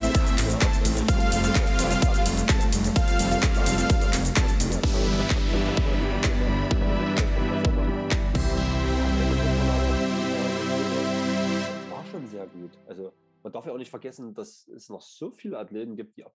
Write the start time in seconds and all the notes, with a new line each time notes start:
Already playing: A3 C4 E4
0.03 A3 C4 E4 C5 E5, closed hi-hat, shaker
0.15 kick, closed hi-hat, ride, shaker
0.27 closed hi-hat, shaker
0.38 A1, clap, open hi-hat, ride, shaker
0.50 closed hi-hat, shaker
0.61 A3 C4 E4 C5 A5, kick, clap, closed hi-hat, ride, shaker
0.73 closed hi-hat, shaker
0.85 A1, open hi-hat, ride, shaker
0.97 closed hi-hat, shaker
1.08 G3 C4 F4 A4 F5, kick, closed hi-hat, ride, shaker
1.20 closed hi-hat
1.32 F1, open hi-hat, ride, shaker
1.44 G3 C4 F4 A4 F5, closed hi-hat, shaker
1.55 kick, clap, closed hi-hat, ride, shaker
1.67 closed hi-hat
1.79 F1, open hi-hat, ride, shaker
1.90 G3 C4 F4 A4 F5, closed hi-hat, shaker
2.02 kick, closed hi-hat, ride, shaker
2.14 closed hi-hat, shaker
2.26 F1, open hi-hat, ride, shaker
2.37 closed hi-hat, shaker
2.49 G3 C4 F4 A4 A5, kick, clap, closed hi-hat, ride, shaker
2.61 closed hi-hat, shaker
2.72 F1, open hi-hat, ride, shaker
2.84 closed hi-hat, shaker
2.96 G3 C4 F4 A4 F5, kick, closed hi-hat, ride, shaker
3.08 closed hi-hat, shaker
3.19 F1, open hi-hat, ride, shaker
3.31 G3 C4 F4 A4 F5, closed hi-hat, shaker
3.43 kick, clap, closed hi-hat, ride, shaker
3.55 closed hi-hat, shaker
3.66 F1, open hi-hat, ride, shaker
3.78 G3 C4 F4 A4 F5, closed hi-hat, shaker
3.90 kick, closed hi-hat, ride, shaker
4.01 closed hi-hat, shaker
4.13 F1, clap, open hi-hat, ride, shaker
4.25 closed hi-hat, shaker
4.36 G3 C4 F4 A4 A5, kick, clap, closed hi-hat, ride, shaker
4.48 closed hi-hat, shaker
4.60 F1, open hi-hat, ride, shaker
4.72 closed hi-hat, shaker
4.82 G2 E3 G3 B3 D4 E4 G4 B4 D5 E5 B5, kick, downlifter
5.07 G1
5.19 G3 D4 E4 B4 E5
5.30 kick, clap
5.53 G1 G2 E3 B3 D4 G4
5.65 G3 D4 E4 B4 E5
5.77 kick
5.99 G1 G2 E3 B3 D4 G4
6.24 G3 D4 E4 B4 A5, kick, clap
6.47 G1
6.70 G2 E3 G3 B3 D4 E4 G4 B4 E5, kick
7.06 G3 D4 E4 B4 E5
7.18 kick, clap
7.41 G2 E3 B3 D4 G4
7.53 G3 D4 E4 B4 E5
7.65 kick
7.87 G2 E3 B3 D4 G4
8.11 G3 D4 E4 B4 A5, kick, clap
8.33 C2 C3 E3 G3 C4 E4 G4 C5 E5 G5, kick, crash, impact